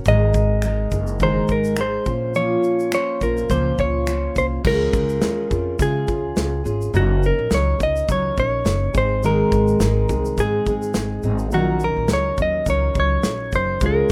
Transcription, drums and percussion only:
0.05 kick medium
0.05 shaker medium
0.34 kick medium
0.34 shaker medium
0.62 finger snap medium
0.62 shaker medium
0.91 kick medium
0.91 shaker medium
1.07 shaker soft
1.20 kick medium
1.20 shaker medium
1.48 kick medium
1.48 shaker soft
1.64 shaker medium
1.76 finger snap loud
1.76 shaker medium
2.06 kick medium
2.06 shaker medium
2.34 shaker medium
2.64 shaker medium
2.80 shaker soft
2.92 finger snap loud
2.92 shaker medium
3.21 kick medium
3.21 shaker medium
3.37 shaker soft
3.50 kick medium
3.50 shaker medium
3.78 kick medium
3.78 shaker soft
4.07 finger snap loud
4.07 shaker medium
4.36 kick medium
4.36 shaker soft
4.65 kick loud
4.65 crash medium
4.93 kick loud
4.93 shaker medium
5.09 shaker medium
5.22 snare loud
5.22 shaker medium
5.51 kick medium
5.51 shaker medium
5.79 kick medium
5.79 shaker medium
6.08 kick medium
6.08 shaker soft
6.37 snare loud
6.37 shaker medium
6.66 shaker medium
6.82 shaker soft
6.94 shaker medium
7.23 shaker medium
7.51 snare loud
7.51 shaker medium
7.80 kick medium
7.80 shaker medium
7.96 shaker soft
8.09 kick medium
8.09 shaker medium
8.37 kick medium
8.37 shaker soft
8.66 snare loud
8.66 shaker medium
8.94 kick loud
8.94 shaker medium
9.23 shaker medium
9.52 kick loud
9.52 shaker medium
9.68 shaker soft
9.80 snare loud
9.80 shaker medium
10.09 kick medium
10.09 shaker medium
10.25 shaker medium
10.38 kick medium
10.38 shaker medium
10.66 kick medium
10.66 shaker soft
10.82 shaker soft
10.94 snare loud
10.94 shaker medium
11.23 shaker soft
11.38 shaker medium
11.51 shaker medium
11.80 shaker medium
12.08 snare loud
12.08 shaker medium
12.38 kick medium
12.38 shaker medium
12.66 kick medium
12.66 shaker medium
12.95 kick medium
12.95 shaker soft
13.23 snare loud
13.23 shaker medium
13.52 kick medium
13.52 shaker medium
13.81 kick loud
13.81 shaker medium

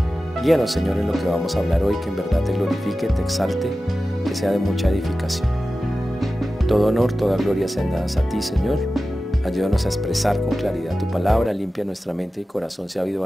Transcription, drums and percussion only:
0.38 closed hi-hat medium
0.58 snare soft
0.77 closed hi-hat medium
1.13 snare loud
1.13 closed hi-hat medium
1.53 closed hi-hat medium
1.73 kick medium
1.93 closed hi-hat medium
2.32 kick medium
2.32 closed hi-hat medium
2.71 snare loud
2.71 closed hi-hat medium
3.09 kick medium
3.09 closed hi-hat medium
3.49 closed hi-hat medium
3.70 snare soft
3.89 closed hi-hat medium
4.25 snare loud
4.25 closed hi-hat medium
4.65 closed hi-hat medium
4.85 kick medium
5.04 closed hi-hat medium
5.44 kick medium
5.44 closed hi-hat medium
6.22 snare medium
6.41 snare medium
6.61 kick medium
6.61 closed hi-hat medium
7.02 closed hi-hat medium
7.20 closed hi-hat soft
7.38 snare loud
7.38 closed hi-hat medium
7.78 closed hi-hat medium
7.97 closed hi-hat medium
8.17 kick medium
8.17 closed hi-hat medium
8.56 kick medium
8.56 closed hi-hat medium
8.77 closed hi-hat soft
8.96 snare loud
8.96 closed hi-hat medium
9.34 kick medium
9.34 closed hi-hat medium
9.54 closed hi-hat medium
9.73 kick loud
9.73 closed hi-hat medium
9.93 closed hi-hat soft
10.13 closed hi-hat medium
10.32 closed hi-hat soft
10.51 snare loud
10.51 closed hi-hat medium
10.90 closed hi-hat medium
11.09 closed hi-hat soft
11.29 kick medium
11.29 closed hi-hat medium

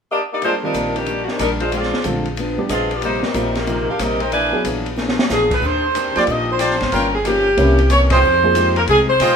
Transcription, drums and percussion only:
0.42 ride soft
0.74 hi-hat pedal soft
0.74 ride soft
0.96 ride soft
1.06 ride soft
1.28 snare soft
1.39 cross-stick medium
1.39 hi-hat pedal soft
1.39 ride medium
1.60 ride soft
1.72 ride soft
1.83 snare soft
1.94 snare soft
2.04 hi-hat pedal soft
2.04 ride soft
2.25 ride soft
2.37 ride soft
2.69 cross-stick medium
2.69 hi-hat pedal medium
2.69 ride soft
2.91 ride soft
3.02 ride soft
3.23 snare soft
3.34 hi-hat pedal soft
3.34 ride soft
3.55 snare soft
3.55 ride soft
3.67 ride soft
3.99 cross-stick medium
3.99 hi-hat pedal medium
3.99 ride medium
4.20 ride soft
4.32 ride soft
4.65 hi-hat pedal soft
4.65 ride medium
4.86 ride soft
4.98 snare soft
5.09 snare soft
5.19 snare medium
5.30 snare soft
5.30 hi-hat pedal soft
5.51 kick medium
5.51 crash medium
5.95 hi-hat pedal soft
5.95 ride medium
6.16 ride soft
6.27 ride soft
6.59 cross-stick medium
6.59 hi-hat pedal medium
6.59 ride medium
6.71 snare soft
6.81 snare soft
6.81 ride soft
6.92 ride soft
7.25 hi-hat pedal soft
7.25 ride medium
7.58 ride soft
7.79 ride soft
7.90 cross-stick medium
7.90 hi-hat pedal soft
7.90 ride medium
8.10 kick medium
8.10 ride medium
8.55 hi-hat pedal soft
8.55 ride medium
8.76 ride soft
8.88 ride medium
9.20 cross-stick medium
9.20 hi-hat pedal soft
9.20 ride medium

